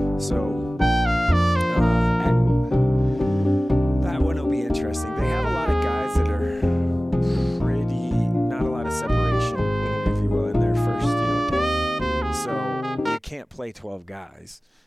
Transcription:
Already playing: upright bass G1, nylon-string guitar G2 D3 G3 B3 D4 G4
0.30 upright bass D2, nylon-string guitar G3 B3 D4 G4
0.79 upright bass A#1, nylon-string guitar A#2 F3 A#3 D4 A#4, trumpet G5
1.06 trumpet F5
1.28 upright bass F2, nylon-string guitar F3 A#3 D4 A#4
1.32 trumpet D5
1.56 trumpet C5
1.76 upright bass A#1, nylon-string guitar A#2 F3 A#3 D4 A#4
1.81 trumpet A#4
2.24 upright bass B1, nylon-string guitar F3 A#3 D4 A#4
2.47 nylon-string guitar A#3 D4 A#4
2.71 upright bass C2, nylon-string guitar C3 D#3 C4 D4 G4
3.19 upright bass G2, nylon-string guitar D#3 C4 D4 G4
3.45 nylon-string guitar C4 D4 G4
3.69 upright bass C2, nylon-string guitar C3 D#3 C4 D4 G4
4.18 upright bass D2, nylon-string guitar D#3 C4 D4 G4
4.44 nylon-string guitar C4 D4 G4
4.70 upright bass D#2, nylon-string guitar D#3 A#3 D#4 G4
4.96 trumpet G4
5.19 upright bass A#1, nylon-string guitar D#3 A#3 D#4 G4, trumpet C5
5.44 trumpet A#4
5.66 upright bass D#2, nylon-string guitar D#3 G#3 C4 G#4, trumpet G#4
6.14 upright bass D#2, nylon-string guitar D#3 G#3 C4 G#4
6.40 nylon-string guitar G#3 C4 G#4
6.62 nylon-string guitar F2 C3 F3 G#3 C4 G#4, upright bass F2
7.12 upright bass C2, nylon-string guitar F3 G#3 C4 G#4
7.36 nylon-string guitar F3 G#3 C4 G#4
7.60 upright bass A#1, nylon-string guitar A#2 F3 A#3 D#4 F4
8.11 upright bass A#1, nylon-string guitar F3 A#3 D4 F4
8.34 nylon-string guitar A#3 D4 F4
8.59 upright bass D#2, nylon-string guitar D#3 A#3 D#4 G4
8.84 trumpet A#4
9.07 upright bass A#1, nylon-string guitar D#3 A#3 D#4 G4, trumpet D#5
9.31 nylon-string guitar A#3 D#4 G4, trumpet D5
9.50 trumpet D5
9.55 upright bass G#1, nylon-string guitar G#2 D#3 G#3 C4 D#4 G#4, trumpet C5
10.05 upright bass G#1, nylon-string guitar G#3 C4 D#4 G#4
10.31 nylon-string guitar G#3 C4 D#4 G#4
10.53 upright bass A#1, nylon-string guitar A#2 D#3 G#3 D#4 F4
10.77 trumpet G#4
11.01 upright bass A#1, nylon-string guitar F3 G#3 D4 F4
11.05 trumpet D5
11.27 nylon-string guitar G#3 D4 F4
11.50 upright bass D#2, nylon-string guitar D#3 A#3 C4 G4, trumpet D#5
11.99 upright bass D2, nylon-string guitar A#3 C4 G4, trumpet C5
12.22 trumpet G#4
12.48 nylon-string guitar C3 D#3 C4 D#4 G4, trumpet G4
12.83 trumpet G#4
12.97 nylon-string guitar D#3 C4 D#4 G4
13.06 trumpet A#4

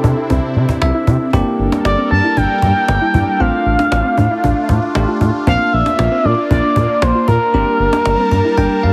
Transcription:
Already playing: analog synth pad C3 C4 D4 E4, tine electric piano C4 E4 G4, analog synth lead A4
0.04 analog synth bass C3, synth arpeggio sound D4, cajon bass
0.17 synth arpeggio sound E4
0.30 analog synth bass C2, synth arpeggio sound C4, cajon bass
0.56 analog synth bass C3, cajon slap
0.69 cajon bass
0.82 analog synth bass C2, tine electric piano E5, cajon slap
0.94 synth arpeggio sound E4
1.07 analog synth bass C3, synth arpeggio sound E4, cajon bass
1.33 analog synth bass G1, analog synth pad G3 D4 A4 A#4, tine electric piano A#3 D4 G4, synth arpeggio sound C4, cajon bass
1.59 analog synth bass G1, cajon slap
1.72 synth arpeggio sound D4, cajon slap
1.85 analog synth bass G1, analog synth lead D5, cajon slap
1.98 synth arpeggio sound C4
2.11 analog synth bass G2, synth arpeggio sound D4, analog synth lead A5, cajon slap
2.24 synth arpeggio sound E4
2.37 analog synth bass G1, synth arpeggio sound D4, analog synth lead G5, cajon bass
2.62 analog synth bass G2, cajon bass
2.88 analog synth bass G1, cajon slap
3.01 synth arpeggio sound E4
3.14 analog synth bass G2, synth arpeggio sound E4, cajon bass
3.40 analog synth bass A1, tine electric piano A3 D4 F4, analog synth pad A3 F4, synth arpeggio sound C4, analog synth lead F5, cajon slap
3.66 analog synth bass A1, cajon slap
3.79 synth arpeggio sound D4, cajon slap
3.92 analog synth bass A1, cajon slap
4.05 synth arpeggio sound C4
4.18 analog synth bass A2, synth arpeggio sound D4, cajon bass
4.31 synth arpeggio sound E4
4.44 analog synth bass A1, synth arpeggio sound D4, cajon bass
4.69 analog synth bass A2, cajon bass
4.95 analog synth bass A1, tine electric piano A3 D4 G4, cajon slap
5.08 synth arpeggio sound F4
5.21 analog synth bass A2, synth arpeggio sound F4, cajon bass
5.47 analog synth bass A#1, analog synth pad A#3, tine electric piano A#3 D4 F4, synth arpeggio sound C4, analog synth lead F5, cajon bass
5.73 analog synth bass A#1, analog synth lead E5, cajon slap
5.86 synth arpeggio sound D4, cajon slap
5.99 analog synth bass A#1, cajon slap
6.12 synth arpeggio sound C4
6.24 analog synth bass A#2, synth arpeggio sound D4, analog synth lead D5, cajon slap
6.37 synth arpeggio sound F4
6.50 analog synth bass A#1, synth arpeggio sound D4, analog synth lead D5, cajon bass
6.76 analog synth bass A#2, cajon bass
7.02 analog synth bass A#1, analog synth lead C5, cajon slap
7.15 synth arpeggio sound F4
7.28 analog synth bass A#2, synth arpeggio sound F4, analog synth lead A#4, cajon bass
7.54 analog synth bass G1, analog synth pad G3 A#4 A5, tine electric piano A#3 D4 G4, synth arpeggio sound C4, cajon slap
7.80 analog synth bass G1, cajon slap
7.93 synth arpeggio sound D4, cajon slap
8.06 analog synth bass G1, cajon slap
8.19 synth arpeggio sound C4
8.31 analog synth bass G2, synth arpeggio sound D4, tine electric piano A#5, cajon bass
8.44 synth arpeggio sound E4
8.57 analog synth bass G1, synth arpeggio sound D4, tine electric piano G5, cajon bass
8.83 analog synth bass G2, tine electric piano F5, cajon slap

